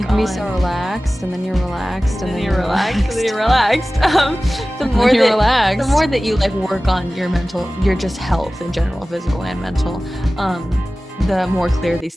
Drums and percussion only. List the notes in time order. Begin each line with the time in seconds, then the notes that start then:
0.09 kick, closed hi-hat
0.23 closed hi-hat
0.34 open hi-hat
0.49 closed hi-hat
0.57 kick, snare
0.71 closed hi-hat
0.83 open hi-hat
0.95 closed hi-hat
1.06 kick, closed hi-hat
1.20 closed hi-hat
1.30 open hi-hat
1.44 closed hi-hat
1.54 kick, snare
1.67 closed hi-hat
1.77 open hi-hat
1.92 closed hi-hat
2.02 kick, closed hi-hat
2.16 closed hi-hat
2.27 open hi-hat
2.41 closed hi-hat
2.51 kick, snare
2.64 closed hi-hat
2.76 open hi-hat
2.88 closed hi-hat
2.99 kick, closed hi-hat
3.13 closed hi-hat
3.24 open hi-hat
3.37 closed hi-hat
3.47 kick, snare
3.61 closed hi-hat
3.71 open hi-hat
3.86 closed hi-hat
3.96 kick, closed hi-hat
4.10 closed hi-hat
4.20 open hi-hat
4.35 closed hi-hat
4.44 kick, snare
4.58 closed hi-hat
4.69 open hi-hat
4.81 closed hi-hat
4.92 kick, closed hi-hat
5.06 closed hi-hat
5.16 open hi-hat
5.30 closed hi-hat
5.40 kick, snare
5.54 closed hi-hat
5.63 open hi-hat
5.78 closed hi-hat
5.88 kick, closed hi-hat
6.03 closed hi-hat
6.13 open hi-hat
6.27 closed hi-hat
6.37 kick, snare
6.50 closed hi-hat
6.62 open hi-hat
6.74 closed hi-hat
6.85 kick, closed hi-hat
6.99 closed hi-hat
7.10 open hi-hat
7.23 closed hi-hat
7.34 kick, snare
7.47 closed hi-hat
7.57 open hi-hat
7.72 closed hi-hat
7.82 kick, closed hi-hat
7.96 closed hi-hat
8.06 open hi-hat
8.21 closed hi-hat
8.30 kick, snare
8.44 closed hi-hat
8.56 open hi-hat
8.68 closed hi-hat
8.79 kick, closed hi-hat
8.93 closed hi-hat
9.03 open hi-hat
9.17 closed hi-hat
9.27 kick, snare
9.41 closed hi-hat
9.51 open hi-hat
9.66 closed hi-hat
9.75 kick, closed hi-hat
9.90 closed hi-hat
10.00 open hi-hat
10.15 closed hi-hat
10.24 kick, snare
10.37 closed hi-hat
10.49 open hi-hat
10.61 closed hi-hat
10.72 kick, closed hi-hat
10.85 closed hi-hat
10.96 open hi-hat
11.09 closed hi-hat
11.20 kick, snare
11.33 closed hi-hat
11.43 open hi-hat
11.58 closed hi-hat
11.68 kick, closed hi-hat
11.82 closed hi-hat
11.93 open hi-hat